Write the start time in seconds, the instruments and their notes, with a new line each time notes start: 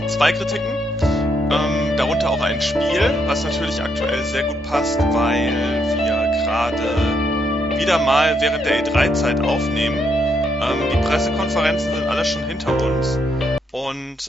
Already playing: grand piano A1 A2 E4 A4 C#5 E5 G5
0.03 lead electric guitar C#5
0.52 lead electric guitar C#5
1.01 grand piano D2 D3 D4 E4 A4 D5 E5
1.52 lead electric guitar D5
2.02 lead electric guitar E5
2.52 lead electric guitar D5
2.75 grand piano D4 E4 A4 D5 E5
2.90 lead electric guitar C5
2.99 grand piano D2 D3 D4 E4 A4 D5 E5, lead electric guitar D5
3.51 lead electric guitar D5
4.02 lead electric guitar D5
4.73 grand piano D4 E4 A4 D5 E5
4.98 grand piano D2 D3 D4 E4 A4 D5 G5
5.49 lead electric guitar D5
5.99 lead electric guitar E5
6.48 lead electric guitar D5
6.71 grand piano D4 E4 A4 D5 E5
6.84 lead electric guitar C5
6.96 grand piano D2 D3 D4 E4 A4 D5 E5, lead electric guitar D5
7.72 lead electric guitar D5
7.97 lead electric guitar E5
8.69 grand piano D4 E4 A4 D5 E5
8.94 grand piano D2 D3 D4 F4 G4 A#4 D5
9.45 lead electric guitar D5
9.94 lead electric guitar E5
10.44 lead electric guitar D5
10.68 grand piano D4 F4 G4 A#4 D5
10.81 lead electric guitar C5
10.93 grand piano D2 D3 D4 F4 G4 A#4 F5, lead electric guitar D5
11.43 lead electric guitar D5
11.94 lead electric guitar D5
12.67 grand piano C2 C3 C4 E4 G4 A#4 C5
13.42 lead electric guitar D5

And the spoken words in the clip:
zwei Kritiken. Ähm, darunter auch ein Spiel, was natürlich aktuell sehr gut passt, weil wir gerade wieder mal während der E3-Zeit aufnehmen. Ähm, die Pressekonferenzen sind alle schon hinter uns. Und